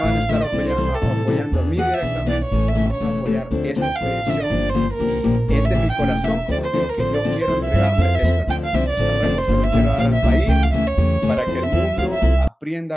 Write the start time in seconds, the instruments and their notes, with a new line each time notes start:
Already playing: violin F5
0.03 upright bass A1, steel-string acoustic guitar D3 F3 A3 E4
0.29 steel-string acoustic guitar D3 F3 A3 E4, violin E5
0.44 violin D5
0.52 upright bass C2, steel-string acoustic guitar C3 E3 G3 C4 E4 A4
0.69 violin C5
0.77 steel-string acoustic guitar C3 E3 G3 C4 E4 A4
0.95 violin A4
1.02 upright bass A2, steel-string acoustic guitar C3 E3 G3 C4 E4 A4
1.27 steel-string acoustic guitar C3 E3 G3 C4 E4 A4
1.52 upright bass E2, steel-string acoustic guitar E3 B3 D4 G#4
1.77 steel-string acoustic guitar E3 B3 D4 G#4, violin F#5
1.94 violin E5
2.02 upright bass B1, steel-string acoustic guitar E3 B3 D4 G#4
2.26 steel-string acoustic guitar E3 B3 D4 G#4, violin D5
2.44 violin C#5
2.51 upright bass A1, steel-string acoustic guitar C#3 E3 A3 C#4 A4
2.68 violin E5
2.75 steel-string acoustic guitar C#3 E3 A3 C#4 A4
2.93 violin C#5
3.00 upright bass E1, steel-string acoustic guitar C#3 E3 A3 C#4 A4
3.25 steel-string acoustic guitar C#3 E3 A3 C#4 A4
3.51 upright bass D2, steel-string acoustic guitar D3 F3 C4 D4 A4
3.76 steel-string acoustic guitar D3 F3 C4 D4 A4
3.82 violin G5
3.95 violin F5
4.01 upright bass A1, steel-string acoustic guitar D3 F3 C4 D4 A4
4.26 steel-string acoustic guitar D3 F3 C4 D4 A4, violin E5
4.43 violin D5
4.50 upright bass G1, steel-string acoustic guitar D3 F3 A#3 D4 G4
4.69 violin C5
4.74 steel-string acoustic guitar D3 F3 A#3 D4 G4
4.93 violin A#4
4.99 upright bass C2, steel-string acoustic guitar D3 F3 A#3 D4 G4
5.24 upright bass A#1, steel-string acoustic guitar D3 F3 A#3 D4 G4
5.48 upright bass A1, steel-string acoustic guitar C#3 E3 A3 C#4 G4
5.52 violin C#5
5.65 violin E5
5.74 steel-string acoustic guitar C#3 E3 A3 C#4 G4
5.89 violin G5
5.98 upright bass E1, steel-string acoustic guitar C#3 E3 A3 C#4 G4
6.23 steel-string acoustic guitar C#3 E3 A3 C#4 G4, violin E5
6.48 upright bass D2, steel-string acoustic guitar D3 F3 C4 D4 A4, violin D5
6.63 violin C5
6.73 steel-string acoustic guitar D3 F3 C4 D4 A4
6.89 violin A#4
6.98 upright bass A1, steel-string acoustic guitar D3 F3 C4 D4 A4, violin C5
7.14 violin D5
7.25 steel-string acoustic guitar D3 F3 C4 D4 A4
7.41 violin C5
7.48 upright bass C2, steel-string acoustic guitar F3 C4 E4 A4
7.65 violin E5
7.73 upright bass G2, steel-string acoustic guitar F3 C4 E4 A4
7.98 upright bass F2, steel-string acoustic guitar F3 C4 E4 A4, violin F5
8.14 violin E5
8.22 upright bass E2, steel-string acoustic guitar F3 C4 E4 A4
8.47 upright bass D2, steel-string acoustic guitar D3 F3 C4 D4 A4, violin G5
8.64 violin F5
8.73 upright bass C2, steel-string acoustic guitar D3 F3 C4 D4 A4, violin E5
8.89 violin D5
8.97 upright bass A1, steel-string acoustic guitar D3 F3 C4 D4 A4
9.23 upright bass F1, steel-string acoustic guitar D3 F3 C4 D4 A4
9.38 violin C5
9.47 upright bass G1, steel-string acoustic guitar D3 F3 A#3 D4 G4
9.64 violin E5
9.72 upright bass A1, steel-string acoustic guitar D3 F3 A#3 D4 G4
9.97 upright bass A#1, steel-string acoustic guitar D3 F3 A#3 D4 G4, violin F5
10.13 violin E5
10.22 upright bass C2, steel-string acoustic guitar D3 F3 A#3 D4 G4
10.46 upright bass C#2, steel-string acoustic guitar C#3 E3 A3 C#4 G4, violin G5
10.63 violin F5
10.72 upright bass D2, steel-string acoustic guitar C#3 E3 A3 C#4 G4, violin E5
10.87 violin C#5
10.97 upright bass E2, steel-string acoustic guitar C#3 E3 A3 C#4 G4
11.22 upright bass F#2, steel-string acoustic guitar C#3 E3 A3 C#4 G4
11.36 violin C5, muted upright bass stroke
11.47 upright bass F2, steel-string acoustic guitar F3 C4 E4 A4
11.63 violin E5
11.72 upright bass E2, steel-string acoustic guitar F3 C4 E4 A4
11.96 upright bass D2, steel-string acoustic guitar F3 C4 E4 A4, violin F5
12.12 violin E5, muted upright bass stroke
12.22 upright bass C2, steel-string acoustic guitar F3 C4 E4 A4